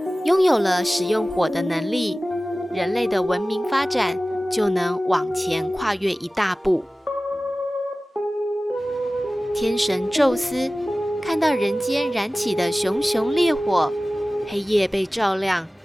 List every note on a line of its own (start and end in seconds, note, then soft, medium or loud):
0.06 0.55 F#4 medium
0.59 1.45 F4 medium
1.49 1.67 C#4 medium
1.67 2.16 D#4 medium
2.22 2.55 F4 medium
2.57 2.62 F4 medium
2.71 2.74 F4 medium
2.76 3.26 F#4 medium
3.24 3.28 G4 medium
3.29 3.66 G#4 loud
3.64 5.76 F#4 medium
7.07 7.93 C#5 medium
8.16 8.71 G#4 medium
8.70 9.25 B4 medium
9.24 10.09 G#4 medium
10.16 10.32 D#4 medium
10.31 10.86 F4 medium
10.88 11.20 G#4 medium
11.25 11.39 G#4 medium
11.42 11.95 B4 loud
11.96 12.12 B4 medium
12.33 14.43 G#4 medium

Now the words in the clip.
拥有了使用火的能力，人类的文明发展就能往前跨越一大步。天神宙斯看到人间燃起的熊熊烈火，黑夜被照亮，